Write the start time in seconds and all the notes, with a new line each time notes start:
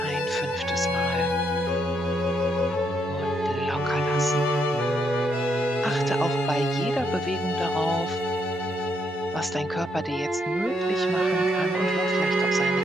Already playing: F#2 A4 A5
0.07 B4
0.60 F2 B4 C#5 G#5
1.13 B4
1.66 G#4 C#5
2.69 F#2 A4
3.21 G#4
3.73 D3 F#4 A4 D5
4.78 B2 G#4 B4
5.33 E5
5.88 C#3 A4 F5
6.45 G#4
7.05 F#2 A4 F#5
10.10 F4
10.66 F#3 F#4 C#5 A5
11.22 D5
11.75 G#4 C#5 B5
12.31 B4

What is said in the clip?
ein fünftes Mal und locker lassen. Achte auch bei jeder Bewegung darauf, was dein Körper dir jetzt möglich machen kann und wo vielleicht auch seine